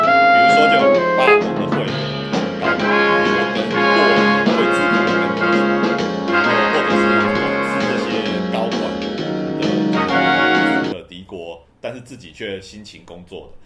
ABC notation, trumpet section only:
X:1
M:4/4
L:1/8
Q:"Swing" 1/4=132
K:Bbm
V:1 name="Trumpet section"
z8 | z3 [DAcf] [Fcda]3 z | [Fcda]3 [DAcf]4 [DAcf]- | [DAcf]2 z [DAcf] [DAce]2 [DAcf] [A,Fcd]- |
[A,Fcd]3 z4 z | z3 [DGBe] [DBfg]3 z |]